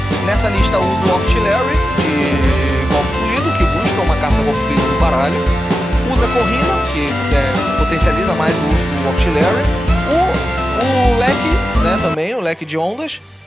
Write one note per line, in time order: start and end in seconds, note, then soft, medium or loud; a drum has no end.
0.00 0.59 G2 medium
0.00 0.12 G3 medium
0.00 0.12 B3 medium
0.00 0.57 B3 medium
0.00 0.13 D4 medium
0.00 0.57 D4 medium
0.00 0.57 G4 medium
0.00 0.58 G4 medium
0.00 0.14 B4 medium
0.00 0.58 B4 medium
0.00 0.34 D5 loud
0.11 0.53 G2 medium
0.11 0.36 G2 loud
0.11 0.36 D3 medium
0.11 0.35 G3 medium
0.11 0.36 B3 loud
0.11 0.36 D4 loud
0.11 snare loud
0.11 ride loud
0.11 tambourine medium
0.15 0.37 B4 loud
0.33 0.47 G3 medium
0.33 0.58 F5 loud
0.33 kick medium
0.33 ride medium
0.37 0.48 B3 medium
0.37 0.47 D4 medium
0.37 0.46 B4 medium
0.48 0.60 G3 soft
0.48 0.60 B3 medium
0.48 0.59 D4 medium
0.48 0.59 B4 medium
0.57 0.69 A1 loud
0.57 0.82 A2 medium
0.57 0.82 E3 medium
0.57 0.81 A3 medium
0.57 1.28 C4 medium
0.57 0.82 C4 medium
0.57 1.28 E4 medium
0.57 1.27 A4 medium
0.57 0.82 C5 loud
0.57 1.27 C5 medium
0.57 kick loud
0.57 ride loud
0.57 tambourine medium
0.61 0.83 E4 medium
0.61 0.83 A4 medium
0.69 tambourine soft
0.81 1.23 F#1 loud
0.81 1.05 A3 medium
0.81 1.05 C4 medium
0.81 1.04 A4 medium
0.81 ride medium
0.81 tambourine medium
0.85 1.06 E4 medium
0.85 1.06 A4 medium
1.03 1.29 A2 medium
1.03 1.29 E3 medium
1.03 1.29 A3 medium
1.03 1.29 C4 medium
1.03 1.28 D5 loud
1.03 snare loud
1.03 ride loud
1.03 tambourine loud
1.07 1.30 E4 loud
1.07 1.29 A4 loud
1.27 1.69 F1 loud
1.27 1.40 F3 medium
1.27 1.41 C4 medium
1.27 2.43 D4 medium
1.27 1.40 D4 medium
1.27 2.43 F4 medium
1.27 2.43 A4 medium
1.27 2.21 C5 loud
1.27 2.43 C5 medium
1.27 kick loud
1.27 ride medium
1.27 tambourine medium
1.32 1.38 A4 medium
1.39 1.63 D4 medium
1.39 1.61 A4 medium
1.39 tambourine soft
1.43 1.64 C4 soft
1.49 2.20 C4 medium
1.49 ride loud
1.49 tambourine soft
1.61 1.74 C4 soft
1.61 1.75 D4 medium
1.61 1.75 A4 medium
1.61 tambourine soft
1.73 1.95 F1 medium
1.73 1.86 F3 medium
1.73 1.87 C4 medium
1.73 1.87 D4 medium
1.73 1.85 A4 medium
1.73 kick loud
1.73 ride medium
1.73 tambourine medium
1.86 1.97 C4 soft
1.86 1.98 D4 soft
1.86 1.98 A4 soft
1.97 2.39 F2 loud
1.97 2.19 F3 loud
1.97 2.21 C4 medium
1.97 2.22 D4 loud
1.97 2.22 A4 loud
1.97 snare loud
1.97 ride loud
1.97 tambourine loud
2.21 2.33 F3 medium
2.21 2.33 C4 medium
2.21 2.34 D4 medium
2.21 2.32 A4 medium
2.21 snare medium
2.32 2.45 D4 medium
2.32 2.45 A4 medium
2.32 floor tom loud
2.32 tambourine soft
2.36 2.45 C4 soft
2.42 2.54 F2 loud
2.42 2.66 F3 medium
2.42 3.37 D4 medium
2.42 3.37 F4 medium
2.42 3.37 A4 medium
2.42 3.37 C5 medium
2.42 3.09 D5 loud
2.42 kick loud
2.42 crash loud
2.46 2.68 C4 medium
2.46 2.68 D4 medium
2.46 2.69 A4 medium
2.67 3.29 C2 loud
2.67 2.90 F3 medium
2.67 2.90 C4 medium
2.67 2.91 D4 medium
2.67 2.92 A4 medium
2.67 ride medium
2.90 3.13 F3 medium
2.90 3.14 C4 loud
2.90 3.15 D4 medium
2.90 3.15 A4 medium
2.90 snare loud
2.90 ride loud
3.12 3.37 F3 medium
3.12 3.38 C4 medium
3.12 3.35 C5 loud
3.12 ride medium
3.17 3.38 D4 medium
3.17 3.39 A4 medium
3.36 3.58 G2 loud
3.36 3.49 G2 medium
3.36 3.50 D3 medium
3.36 3.50 G3 medium
3.36 4.30 B3 medium
3.36 3.50 B3 medium
3.36 4.30 D4 medium
3.36 3.50 D4 medium
3.36 4.30 G4 medium
3.36 3.48 G4 medium
3.36 4.30 B4 medium
3.36 3.85 E5 loud
3.36 ride loud
3.49 3.59 G3 soft
3.49 3.61 B3 medium
3.49 3.61 D4 soft
3.49 3.61 G4 medium
3.60 3.81 G2 medium
3.60 3.72 G3 medium
3.60 3.73 B3 medium
3.60 3.72 D4 medium
3.60 3.71 G4 medium
3.60 kick loud
3.60 ride loud
3.72 3.84 G3 soft
3.72 3.85 B3 soft
3.72 3.85 D4 soft
3.72 3.84 G4 medium
3.84 4.07 G2 medium
3.84 4.25 G2 medium
3.84 4.08 D3 loud
3.84 4.05 G3 loud
3.84 4.07 B3 loud
3.84 4.08 D4 medium
3.84 4.08 G4 loud
3.84 4.30 D5 loud
3.84 snare loud
3.84 ride loud
4.06 4.18 G3 medium
4.06 4.19 B3 medium
4.06 4.18 D4 medium
4.06 4.17 G4 medium
4.06 kick medium
4.06 ride medium
4.18 4.30 G3 soft
4.18 4.30 B3 soft
4.18 4.31 D4 medium
4.18 4.30 G4 medium
4.29 4.53 A2 medium
4.29 4.41 A2 loud
4.29 4.53 E3 medium
4.29 4.51 A3 medium
4.29 4.52 C4 medium
4.29 4.99 C4 medium
4.29 4.99 E4 medium
4.29 4.53 E4 medium
4.29 4.98 A4 medium
4.29 4.54 A4 medium
4.29 4.38 A4 medium
4.29 4.40 B4 medium
4.29 4.98 C5 medium
4.29 4.55 D5 medium
4.29 kick loud
4.29 ride medium
4.52 4.95 C2 medium
4.52 4.76 A3 medium
4.52 4.77 C4 medium
4.52 4.77 E4 medium
4.52 4.77 A4 medium
4.52 5.46 C5 medium
4.52 ride medium
4.76 5.00 A2 medium
4.76 5.00 E3 medium
4.76 4.99 A3 medium
4.76 4.99 C4 medium
4.76 5.01 E4 medium
4.76 5.01 A4 medium
4.76 snare loud
4.76 ride loud
4.99 5.41 F2 loud
4.99 5.11 F3 medium
4.99 5.12 C4 medium
4.99 6.14 D4 medium
4.99 5.12 D4 medium
4.99 6.14 F4 medium
4.99 6.14 A4 medium
4.99 5.11 A4 medium
4.99 6.14 C5 medium
4.99 kick loud
4.99 ride medium
5.12 5.36 C4 medium
5.12 5.36 D4 medium
5.12 5.35 A4 medium
5.24 5.92 C4 medium
5.24 ride loud
5.36 5.46 C4 medium
5.36 5.47 D4 medium
5.36 5.47 A4 medium
5.45 5.67 F2 medium
5.45 5.68 F3 medium
5.45 5.69 C4 medium
5.45 5.70 D4 medium
5.45 5.70 A4 medium
5.45 kick loud
5.45 ride medium
5.70 6.11 F3 loud
5.70 5.91 F3 loud
5.70 5.91 C4 loud
5.70 5.93 D4 loud
5.70 5.94 A4 loud
5.70 snare loud
5.70 ride loud
5.92 6.04 F3 medium
5.92 6.04 C4 medium
5.92 6.05 D4 medium
5.92 6.03 A4 medium
5.92 kick loud
5.92 ride medium
6.04 6.15 C4 soft
6.04 6.15 D4 medium
6.04 6.16 A4 medium
6.15 6.26 F2 loud
6.15 6.37 F3 medium
6.15 6.39 C4 medium
6.15 7.06 D4 medium
6.15 6.39 D4 medium
6.15 7.08 F4 medium
6.15 7.08 A4 medium
6.15 6.40 A4 medium
6.15 7.08 C5 medium
6.15 6.90 E5 loud
6.15 kick loud
6.15 crash loud
6.39 7.01 C2 medium
6.39 6.60 F3 medium
6.39 6.61 C4 medium
6.39 6.62 D4 medium
6.39 6.62 A4 medium
6.39 ride medium
6.61 6.84 F3 medium
6.61 6.86 C4 medium
6.61 6.86 D4 medium
6.61 6.86 A4 loud
6.61 snare loud
6.61 ride loud
6.85 7.08 F3 medium
6.85 7.08 C4 medium
6.85 7.08 D4 medium
6.85 7.09 A4 medium
6.85 7.13 D5 loud
6.85 ride medium
7.07 7.20 G2 medium
7.07 7.30 G2 loud
7.07 7.20 D3 medium
7.07 7.20 G3 medium
7.07 8.00 B3 medium
7.07 7.20 B3 medium
7.07 8.00 D4 medium
7.07 7.20 D4 medium
7.07 8.00 G4 medium
7.07 8.01 B4 medium
7.07 7.19 B4 medium
7.07 ride loud
7.11 7.33 F5 loud
7.20 7.31 G3 soft
7.20 7.32 B3 medium
7.20 7.32 D4 medium
7.20 7.32 B4 medium
7.31 7.53 G2 medium
7.31 7.44 G3 medium
7.31 7.44 B3 medium
7.31 7.43 D4 medium
7.31 8.02 G4 medium
7.31 7.42 B4 medium
7.31 kick loud
7.31 ride medium
7.35 7.60 F5 loud
7.43 7.55 G3 soft
7.43 7.56 B3 soft
7.43 7.56 D4 medium
7.43 7.55 B4 medium
7.55 7.79 G2 medium
7.55 7.79 D3 medium
7.55 7.97 G3 loud
7.55 7.78 G3 medium
7.55 7.79 B3 medium
7.55 7.80 D4 loud
7.55 7.80 B4 loud
7.55 8.03 E5 loud
7.55 snare loud
7.55 ride loud
7.66 snare soft
7.78 7.90 G3 medium
7.78 7.91 B3 medium
7.78 7.90 D4 medium
7.78 7.89 B4 medium
7.78 kick medium
7.78 ride medium
7.91 8.02 G3 soft
7.91 8.03 B3 medium
7.91 8.02 D4 medium
7.91 8.02 B4 medium
8.01 8.25 A2 medium
8.01 8.12 A2 loud
8.01 8.25 E3 medium
8.01 8.24 A3 medium
8.01 8.71 C4 medium
8.01 8.25 C4 medium
8.01 8.71 E4 medium
8.01 8.26 E4 medium
8.01 8.69 A4 medium
8.01 8.26 A4 medium
8.01 8.69 C5 medium
8.01 8.29 E5 loud
8.01 kick loud
8.01 ride loud
8.24 8.66 E2 loud
8.24 8.48 A3 medium
8.24 8.48 C4 medium
8.24 8.49 E4 medium
8.24 8.50 A4 medium
8.24 9.20 D5 medium
8.24 ride medium
8.48 8.72 A2 medium
8.48 8.72 E3 medium
8.48 8.70 A3 medium
8.48 8.70 C4 medium
8.48 8.72 E4 loud
8.48 8.72 A4 medium
8.48 snare loud
8.48 ride loud
8.70 9.13 F2 loud
8.70 9.06 F3 medium
8.70 9.07 C4 medium
8.70 9.86 D4 medium
8.70 9.06 D4 medium
8.70 9.87 F4 medium
8.70 9.87 A4 medium
8.70 9.05 A4 medium
8.70 9.86 C5 medium
8.70 kick loud
8.70 crash loud
8.95 9.62 C4 medium
9.06 9.18 C4 medium
9.06 9.18 D4 medium
9.06 9.18 A4 medium
9.18 9.39 F2 medium
9.18 9.40 F3 medium
9.18 9.41 C4 medium
9.18 9.42 D4 medium
9.18 9.42 A4 medium
9.18 kick loud
9.18 ride medium
9.41 9.63 G2 loud
9.41 9.63 F3 medium
9.41 9.65 C4 loud
9.41 9.65 D4 loud
9.41 9.66 A4 loud
9.41 snare loud
9.41 ride loud
9.64 9.86 F2 medium
9.64 9.76 F3 medium
9.64 9.77 C4 medium
9.64 9.76 D4 medium
9.64 9.74 A4 medium
9.64 kick loud
9.64 ride medium
9.75 9.87 D4 soft
9.75 9.87 A4 medium
9.79 9.86 C4 soft
9.87 9.98 F2 loud
9.87 10.09 F3 medium
9.87 10.10 C4 medium
9.87 10.11 D4 medium
9.87 10.79 D4 medium
9.87 10.80 F4 medium
9.87 10.81 A4 medium
9.87 10.12 A4 medium
9.87 10.81 C5 medium
9.87 10.59 F5 loud
9.87 kick loud
9.87 crash medium
9.87 tambourine medium
10.10 10.73 C2 medium
10.10 10.32 F3 medium
10.10 10.34 C4 medium
10.10 10.35 D4 medium
10.10 10.35 A4 medium
10.10 ride medium
10.10 tambourine medium
10.34 10.56 F3 medium
10.34 10.57 C4 medium
10.34 10.58 D4 medium
10.34 10.59 A4 medium
10.34 snare loud
10.34 ride loud
10.34 tambourine loud
10.57 10.69 F3 medium
10.57 10.70 C4 medium
10.57 10.70 D4 medium
10.57 10.68 A4 medium
10.57 10.83 E5 loud
10.57 ride medium
10.57 tambourine medium
10.69 10.81 C4 medium
10.69 10.81 D4 medium
10.69 10.81 A4 medium
10.69 tambourine soft
10.80 10.92 G2 medium
10.80 11.02 G2 loud
10.80 10.93 D3 medium
10.80 10.93 G3 medium
10.80 11.73 B3 medium
10.80 10.93 B3 medium
10.80 11.73 D4 medium
10.80 10.92 D4 medium
10.80 11.73 G4 medium
10.80 11.73 B4 medium
10.80 10.91 B4 medium
10.80 11.31 G5 loud
10.80 ride loud
10.92 11.02 G3 soft
10.92 11.04 B3 soft
10.92 11.05 D4 medium
10.92 11.04 B4 medium
11.04 11.25 G2 medium
11.04 11.27 G3 medium
11.04 11.28 B3 medium
11.04 11.29 D4 medium
11.04 11.74 G4 medium
11.04 11.29 B4 medium
11.04 kick loud
11.04 ride medium
11.27 11.51 G2 medium
11.27 11.52 D3 medium
11.27 11.70 G3 loud
11.27 11.50 G3 medium
11.27 11.51 B3 medium
11.27 11.52 D4 loud
11.27 11.52 B4 medium
11.27 11.75 F5 loud
11.27 snare loud
11.27 ride loud
11.27 tambourine medium
11.40 snare soft
11.51 11.63 G3 medium
11.51 11.63 B3 medium
11.51 11.62 D4 medium
11.51 11.61 B4 medium
11.51 kick loud
11.51 ride medium
11.62 11.75 G3 soft
11.62 11.75 B3 medium
11.62 11.75 D4 soft
11.62 11.74 B4 medium
11.74 11.98 A2 medium
11.74 11.85 A2 loud
11.74 11.98 E3 medium
11.74 11.97 A3 medium
11.74 12.14 C4 medium
11.74 11.98 C4 medium
11.74 12.14 E4 medium
11.74 11.98 E4 medium
11.74 12.14 A4 medium
11.74 11.99 A4 medium
11.74 12.14 C5 medium
11.74 12.14 E5 loud
11.74 kick loud
11.74 ride medium
11.74 tambourine medium
11.98 12.14 E2 medium
11.98 12.14 A3 medium
11.98 12.14 C4 medium
11.98 12.14 E4 medium
11.98 12.14 A4 medium
11.98 ride medium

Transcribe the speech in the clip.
Nessa lista usa o Octillery de golpe fluido, que busca uma carta golpe fluido no baralho. Usa Corrina, porque é, potencializa mais o uso do Octillery. O, o leque, né, também, o leque de ondas.